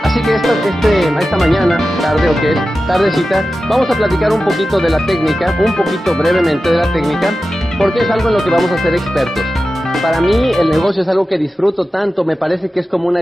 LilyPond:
<<
  \new Staff \with { instrumentName = "Clean electric guitar" } { \time 7/8 \key ees \lydian \tempo 4 = 154 a'8 g'8 c''8 bes'16 g'16 bes'16 a'16 bes'8 d''8 | f''16 d''8 f''16 d''8 bes'8 g'16 bes'16 c''8 g'16 a'16 | bes'8 ees''16 c''8 g'16 c''8 bes'16 ees''8 d''16 c''8 | bes'16 a'8 g'16 c''8 bes'16 d''8 ees''16 d''8 c''16 a'16 |
c''8 ees''16 c''8 a'16 d''8 c''16 f''8 ees''16 d''8 | c''16 a'8 g'16 c''8 bes'16 d''8 ees''16 d''8 c''16 a'16 | bes'8 ees''16 c''8 g'16 c''8 bes'16 ees''8 d''16 c''8 | bes'16 a'8 g'16 c''8 bes'16 d''8 ees''16 d''8 c''16 a'16 | }
  \new Staff \with { instrumentName = "Clean electric guitar" } { \time 7/8 \key ees \lydian << { a'8 c'16 d'16 g'16 bes'16 f'8 a'8 f'8 d'8 | <g d' f' bes'>8 d'8 g'8 f'2 | r4 c'4. d'16 f'8. | r4 c'4. f'4 |
r4 ees'4. f'4 | r4 ees'4. f'4 | r4 ees'4. g'4 | r4 ees'4. g'4 | } \\ { d2.~ d8 | g,2 bes,8 c8 d8 | ees8 g4 g8 bes,4 g8 | ees8 g4 g8 bes,4 g8 |
f8 a4 a8 f4 a8 | f8 a4 a8 f4 a8 | c8 g4 g8 g4 g8 | c8 g4 g8 g4 g8 | } >> }
  \new Staff \with { instrumentName = "Overdriven electric guitar" } { \clef bass \time 7/8 \key ees \lydian r4 <d f bes d'>8 r8 <d f bes d'>8 r4 | r4 <d g bes d'>8 r8 <d g bes d'>8 r4 | r2. r8 | r2. r8 |
r2. r8 | r2. r8 | r2. r8 | r2. r8 | }
  \new Staff \with { instrumentName = "Picked electric bass" } { \clef bass \time 7/8 \key ees \lydian d,4 d8 r16 f,8. d8. f,16 | g,,4 f,8 r16 g,,8 r8 g,8 r16 | ees,8. ees8 r16 ees,8. ees,8 r16 ees,8 | ees8. ees8 r16 ees,8 r16 ees,8 r16 e,16 r16 |
f,8. f8 r16 f,8. f,8 r16 f,8 | f8. f8 r16 f,8 r16 f,8 r16 g,16 r16 | c,8. c8 r16 c,8. c,8 r16 c,8 | c8. c8 r16 c,8 r16 c,8 r16 ees,16 r16 | }
  \new DrumStaff \with { instrumentName = "Drums" } \drummode { \time 7/8 <hh bd>8 hh8 <hh sn>8 hh8 <hh bd sn>8 hh8 hh8 | <hh bd>8 tommh8 tommh8 sn8 <bd toml>8 tomfh8 tomfh8 | <cymc bd>8 <hh sn>8 <hh sn>8 <hh sn>8 hh8 hh8 hh8 | <hh bd>8 hh8 <hh sn>8 hh8 <hh bd>8 hh8 hh8 |
<hh bd>8 hh8 <hh sn>8 hh8 hh8 hh8 hh8 | <hh bd>8 <hh sn>8 <hh sn>8 <hh sn>8 <bd tommh>8 toml8 tomfh8 | <hh bd>8 hh8 <hh sn>8 hh8 <hh sn>8 <hh sn>8 hh8 | <hh bd>8 hh8 <hh sn>8 hh8 <hh bd>8 hh8 <hh sn>8 | }
>>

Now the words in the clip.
Así que esta, este, esta mañana, tarde o que es, tardecita, vamos a platicar un poquito de la técnica, un poquito brevemente de la técnica, porque es algo en lo que vamos a ser expertos. Para mí el negocio es algo que disfruto tanto, me parece que es como una